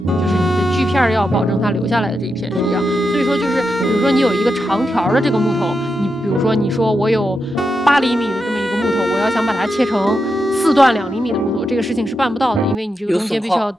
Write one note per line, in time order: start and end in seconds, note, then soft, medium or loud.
0.04 0.95 F#2 medium
0.04 0.95 E3 medium
0.04 0.12 G#3 medium
0.04 0.96 B3 medium
0.04 0.96 C#4 medium
0.04 1.69 F#4 loud
0.09 0.99 A3 medium
0.09 0.97 G#4 medium
1.30 2.20 B2 medium
1.30 2.20 F#3 medium
1.30 2.21 A3 medium
1.30 2.21 C#4 medium
1.30 2.22 D#4 medium
1.34 2.22 G#4 loud
2.51 2.60 G4 medium
2.56 3.45 F#3 medium
2.56 3.46 B3 medium
2.56 3.46 D#4 medium
2.56 3.47 E4 medium
2.56 3.43 G#4 loud
2.60 2.64 F#4 medium
2.67 3.51 G#4 medium
3.42 3.84 A#4 loud
3.80 4.70 F#3 medium
3.80 4.70 B3 medium
3.80 4.71 D#4 medium
3.80 4.72 E4 medium
3.80 4.69 G#4 loud
3.85 4.72 B4 medium
4.68 5.07 E4 loud
5.06 5.95 C#3 medium
5.06 5.95 A#3 medium
5.06 5.96 B3 medium
5.06 5.96 D#4 medium
5.06 6.70 F4 loud
5.06 5.97 F4 medium
5.10 5.98 G#4 medium
6.30 7.20 C#3 medium
6.30 7.21 B3 medium
6.30 7.22 D#4 medium
6.30 6.39 E4 medium
6.30 7.21 A#4 medium
6.35 7.22 B4 medium
6.40 7.25 F4 medium
7.55 8.45 A#3 medium
7.55 8.45 C#4 medium
7.55 8.01 F#4 loud
7.55 8.47 F#4 medium
7.55 8.46 F5 medium
7.60 8.47 G#4 medium
8.00 8.42 A#4 loud
8.41 8.84 B4 loud
8.80 9.70 A#3 medium
8.80 9.71 C#4 medium
8.80 9.71 F4 medium
8.80 9.72 F#4 medium
8.80 9.67 A#4 loud
8.85 9.72 A#4 medium
9.65 10.06 G#4 loud
10.05 10.95 A#3 medium
10.05 10.96 C#4 medium
10.05 10.96 D#4 medium
10.05 10.97 F4 medium
10.05 11.27 G4 loud
10.10 10.14 F#4 medium
10.16 11.00 G4 medium
11.29 12.19 A#3 medium
11.29 12.20 C#4 medium
11.29 12.21 D#4 medium
11.29 12.21 F4 medium
11.34 12.22 G4 medium
12.54 12.75 G#2 medium
12.54 12.75 A#3 medium
12.54 12.75 C4 medium
12.54 12.75 D#4 loud
12.54 12.75 F4 medium
12.59 12.75 G4 loud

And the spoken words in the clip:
就是你的锯片要保证它留下来的这一片是一样。所以说，就是比如说你有一个长条的这个木头，你比如说你说我有八厘米的这么一个木头，我要想把它切成四段两厘米的木头，这个事情是办不到的，因为你这个中间必须要。